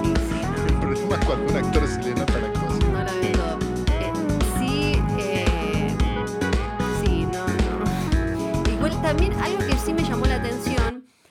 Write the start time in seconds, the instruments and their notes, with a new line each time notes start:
Already playing: fm electric piano F#3 A3 C#4 E4 G#4, pipe organ F#3 A3 C#4 E4 G#4, analog synth lead E4
0.04 slap bass F#1, closed hi-hat
0.16 kick, snare, clap
0.31 slap bass A1, closed hi-hat
0.42 slap bass E1, analog synth lead G#4, closed hi-hat
0.56 slap bass F1, closed hi-hat
0.68 slap bass F#1, fm electric piano F#3 A3 C#4 E4 G#4, kick, closed hi-hat
0.95 closed hi-hat
1.10 slap bass F#2, closed hi-hat
1.22 kick, snare, clap
1.36 fm electric piano F#3 A3 C#4 E4 G#4
1.48 slap bass F#1, fm electric piano F#3 A3 C#4 E4 G#4, closed hi-hat
1.62 analog synth lead F#4, closed hi-hat
1.75 slap bass F#2, kick, closed hi-hat
1.90 closed hi-hat
2.02 closed hi-hat
2.16 slap bass E2, closed hi-hat
2.28 slap bass F#2, analog synth lead G#4, kick, snare, clap
2.43 closed hi-hat
2.54 slap bass G#1, fm electric piano F#3 G#3 B3 D4 G#4, pipe organ G#3 B3 F#4, closed hi-hat
2.69 slap bass G1, closed hi-hat
2.81 slap bass G#1, analog synth lead F#4, kick, closed hi-hat
3.08 closed hi-hat
3.22 slap bass G#2, fm electric piano F#3 G#3 B3 D4 G#4, closed hi-hat
3.34 kick, snare, clap
3.49 closed hi-hat
3.61 slap bass B1, closed hi-hat
3.76 closed hi-hat
3.87 slap bass G#2, analog synth lead E4, kick, closed hi-hat
4.03 closed hi-hat
4.14 fm electric piano F#3 G#3 B3 D4 G#4, closed hi-hat
4.27 slap bass G#1, analog synth lead D4, closed hi-hat
4.41 analog synth lead F#4, kick, snare, clap
4.55 slap bass B1
4.67 slap bass F#1, analog synth lead G#4, closed hi-hat
4.82 slap bass G1, closed hi-hat
4.93 slap bass G#1, fm electric piano F#3 G#3 B3 D4 F#4, kick, closed hi-hat
5.01 fm electric piano G#4
5.09 closed hi-hat
5.21 closed hi-hat
5.35 slap bass G#2, closed hi-hat
5.47 kick, snare, clap
5.61 fm electric piano F#3 G#3 B3 D4 G#4, closed hi-hat
5.73 slap bass G#1, fm electric piano F#3 G#3 B3 D4 G#4, closed hi-hat
5.88 closed hi-hat
6.00 slap bass G#2, kick, closed hi-hat
6.14 horn section F#4 G#4 B4
6.27 closed hi-hat
6.41 slap bass F#2, horn section F#4 G#4 B4, closed hi-hat
6.53 slap bass G#2, analog synth lead G#4, kick, snare, clap
6.79 slap bass B1, horn section F#4 G#4 B4, open hi-hat
6.94 slap bass F1, closed hi-hat
7.06 slap bass F#1, fm electric piano F#3 A3 C#4 E4 G#4, pipe organ F#3 A3 C#4 E4 G#4, analog synth lead F#4, kick, closed hi-hat
7.21 closed hi-hat
7.33 closed hi-hat
7.47 slap bass F#2, fm electric piano F#3 A3 C#4 E4 G#4, closed hi-hat
7.59 kick, snare, clap
7.85 slap bass F#1, closed hi-hat
8.01 closed hi-hat
8.07 analog synth lead D#4
8.12 slap bass F#2, analog synth lead E4, kick, closed hi-hat
8.27 closed hi-hat
8.38 fm electric piano F#3 A3 C#4 E4 G#4, closed hi-hat
8.54 slap bass F#1, closed hi-hat
8.65 kick, snare, clap
8.80 slap bass A1
8.92 slap bass E1, analog synth lead G#4, closed hi-hat
9.06 slap bass F1, closed hi-hat
9.18 slap bass F#1, fm electric piano F#3 A3 C#4 E4 F#4, kick, closed hi-hat
9.25 fm electric piano G#4
9.33 closed hi-hat
9.45 closed hi-hat
9.60 slap bass F#2, closed hi-hat
9.72 kick, snare, clap
9.86 fm electric piano F#3 A3 C#4 E4 G#4
9.98 slap bass F#1, fm electric piano F#3 A3 C#4 E4 G#4, closed hi-hat
10.13 closed hi-hat
10.24 slap bass F#2, kick, closed hi-hat
10.51 closed hi-hat
10.66 slap bass E2, closed hi-hat
10.78 slap bass F#2, analog synth lead G#4, kick, snare, clap